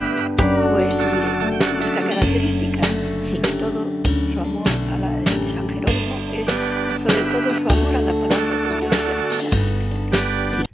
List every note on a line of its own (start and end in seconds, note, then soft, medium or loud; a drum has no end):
0.00 0.16 G2 medium
0.00 0.18 A2 medium
0.00 0.99 D3 medium
0.00 0.37 B3 medium
0.00 0.79 D4 medium
0.00 0.27 G4 medium
0.00 0.36 G4 medium
0.00 0.37 G4 medium
0.00 0.27 B4 medium
0.00 0.37 B4 medium
0.00 0.38 D5 medium
0.00 0.28 E5 medium
0.17 0.38 G2 medium
0.38 1.87 F#1 medium
0.38 1.60 F#2 medium
0.38 2.19 F#4 medium
0.38 0.59 G4 medium
0.38 0.65 B4 medium
0.38 2.21 D5 medium
0.38 kick loud
0.38 closed hi-hat medium
0.59 2.20 F#4 medium
0.65 2.20 A4 medium
0.79 0.90 B3 medium
0.90 1.61 D4 soft
0.99 2.81 D3 medium
0.99 1.48 F#4 medium
0.99 1.49 A4 medium
0.99 1.49 D5 medium
0.99 closed hi-hat medium
1.40 2.00 A3 medium
1.40 1.50 A5 medium
1.52 1.61 G5 medium
1.60 2.19 F#2 medium
1.60 1.81 B3 medium
1.60 2.09 F#4 medium
1.60 2.10 A4 medium
1.60 2.00 D5 medium
1.60 1.79 F#5 medium
1.60 snare loud
1.60 closed hi-hat medium
1.81 2.22 D4 soft
1.81 1.99 E5 medium
2.01 2.11 G3 medium
2.01 2.20 D5 medium
2.11 2.21 A3 medium
2.21 3.70 F#1 medium
2.21 3.43 F#2 medium
2.21 kick loud
2.21 crash loud
2.63 4.44 D4 soft
2.82 4.64 D3 medium
2.82 4.02 A3 medium
2.82 snare medium
2.82 ride medium
3.44 4.02 F#2 medium
3.44 4.02 G4 medium
3.44 snare medium
3.44 ride medium
4.04 4.54 D2 medium
4.04 5.25 F#2 medium
4.04 kick loud
4.04 ride medium
4.44 5.84 D4 medium
4.65 5.17 B1 medium
4.65 6.48 D3 medium
4.65 5.85 A3 medium
4.65 snare medium
4.65 ride medium
5.26 5.78 A1 medium
5.26 5.84 F#2 medium
5.26 5.85 G4 medium
5.26 snare medium
5.26 ride medium
5.87 7.35 G1 medium
5.87 7.67 G2 medium
5.87 6.49 B3 medium
5.87 kick loud
5.87 crash medium
6.28 6.89 D4 medium
6.47 7.08 D3 medium
6.47 7.48 B3 medium
6.47 6.96 G4 medium
6.47 6.97 B4 medium
6.47 6.97 D5 medium
6.47 snare medium
6.47 ride medium
6.89 7.70 D4 medium
7.08 7.68 D3 medium
7.08 7.57 G4 medium
7.08 7.58 B4 medium
7.08 7.58 E5 medium
7.08 snare medium
7.08 ride medium
7.49 7.67 B3 medium
7.69 9.18 D2 medium
7.69 10.11 D3 medium
7.69 8.30 A3 medium
7.69 8.31 D4 medium
7.69 8.08 F#4 medium
7.69 kick loud
7.69 ride medium
8.10 8.70 F#4 medium
8.30 8.90 A3 medium
8.30 9.30 D4 medium
8.30 8.79 F#4 medium
8.30 8.80 A4 medium
8.30 8.80 D5 medium
8.30 snare medium
8.30 ride medium
8.70 8.81 E4 medium
8.81 9.52 F#4 medium
8.90 9.50 A3 medium
8.90 9.39 F#4 medium
8.90 9.40 A4 medium
8.90 9.40 D5 medium
8.90 snare medium
8.90 ride medium
9.30 9.40 B3 medium
9.30 ride medium
9.40 9.51 D4 medium
9.51 10.66 G1 medium
9.51 10.66 G2 medium
9.51 10.13 B3 medium
9.51 kick loud
9.51 ride medium
9.91 10.52 D4 medium
10.12 10.66 D3 medium
10.12 10.53 B3 medium
10.12 10.61 G4 medium
10.12 10.62 B4 medium
10.12 10.62 D5 medium
10.12 snare medium
10.12 ride medium
10.53 10.64 B3 medium